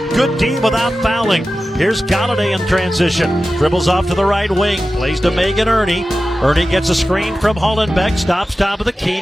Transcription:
Already playing: A#4
0.10 C3 E3 A#3 D4, ride
0.57 C5, ride
0.77 A#2, snare, hi-hat pedal, ride
1.23 E3 A#3 D4 A4, ride
1.44 A2 G4, ride
1.91 G4, ride
2.11 G2 C5, snare, hi-hat pedal, ride
2.57 A4, snare, ride
2.78 F2, ride
3.15 E4
3.21 F3 A3 D#4 F4 G4, ride
3.43 D#2, snare, hi-hat pedal, ride
3.90 ride
4.10 D2 A4, ride
4.56 F#4, ride
4.77 A1, snare, hi-hat pedal, ride
5.23 A#3 D4, ride
5.43 G1 G4, ride
5.89 G1 F4, ride
6.09 A#1, snare, hi-hat pedal, ride
6.48 D4
6.56 E4, kick, crash
6.75 C2
6.98 snare
7.21 C2, snare
7.42 D2, hi-hat pedal, high tom
7.65 high tom
7.87 F3 A3 D#4 G4, high tom
8.08 F2, kick, crash

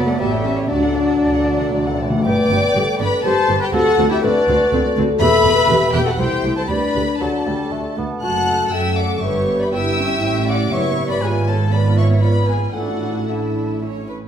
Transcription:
Already playing: F#1 F#3 D5
0.07 A3 A4 F#5
0.19 A1 G3 B3 G4 E5 A5
0.32 A4 C#5 G5
0.44 C#4 G4 E5 A5
0.57 A4 C#5 G5
0.68 D2 D3 F#3 D4 F#4 D5 A5
0.82 A4 F#5
0.86 D3
0.94 D3 F#4 D5 A5
1.00 D3
1.07 D3 A4 F#5
1.16 D3 D5
1.21 D2 D3 F#4 A5
1.31 D3 F#5
1.36 D3 A4
1.46 D3 F#4 D5 A5
1.54 D3 F#5
1.59 D3 A4 F#5
1.70 D3 D5 A5
1.74 D2 D3 F#4
1.85 D3 A4 F#5
1.94 D3 A5
1.99 D3 F#4 D5
2.10 D3 A4 F#5
2.18 D3
2.24 G1 G2 B3 G4 B4 D5 G5 D6
2.51 G1 G2 B3 G4
2.76 G1 G2 B3 G4 A4
2.99 G1 G2 B3 G4 B4 D5 B5
3.23 G1 G2 B3 G4 A4 C5 A5
3.48 G1 G2 B3 G4
3.59 G4 B4 G5
3.72 D2 C4 F#4 A4 F#5
3.98 D2 C4 F#4
4.10 E4 G4 E5
4.22 D2 C4 D4 F#4 B4 D5
4.47 D2 C4 F#4
4.72 D2 C4 F#4 A4
4.96 D2 C4 F#4
5.19 E1 E2 B3 G4 B4 E5 B5
5.44 E1 E2 B3 G4
5.68 E1 E2 B3 G4
5.92 E1 E2 B3 G4 B4 G5
6.04 F#4 A4 F#5
6.17 C2 A3 E4 G4 C5 G5
6.43 C2 A3 E4
6.57 A4 C5 A5
6.68 D2 A3 D4 G4 B4 D5 B5
6.95 D2 A3 G4
7.20 D2 F#3 A3 G4 A4 D5 A5
7.46 D2 G3 A3 G4
7.71 D2 A3 F#4
7.96 D2 A3 B3 F#4
8.20 F#1 F#2 A3 F#4 F#5 A5 F#6
8.48 A4
8.72 F#2 F#3 A3 A4 E5 G5 E6
8.94 D5 F#5 D6
9.20 G1 G2 B3 G4 B4 C#5 E5 C#6
9.58 B4 D5 B5
9.72 G1 G2 B3 E4 G4 E5 G5 E6
10.00 C#4
10.23 A1 A2 C#4
10.48 D5 F#5 D6
10.71 F#1 F#2 B3 E4 C#5 E5 C#6
11.07 B4 D5 B5
11.21 G#1 G#2 B3 F4 G#4 B4 G#5
11.47 A4 C#5 A5
11.71 B3 F4 B4 D5 B5
11.98 C#5 E5 C#6
12.22 B3 F4 B4 D5 B5
12.46 B4 G#5
12.50 G#4
12.72 A1 A2 D4 E4 F#4 A4 F#5
13.26 D4 E4 A4 E5
13.30 E4
13.81 C#4 E4 C#5
14.08 B4

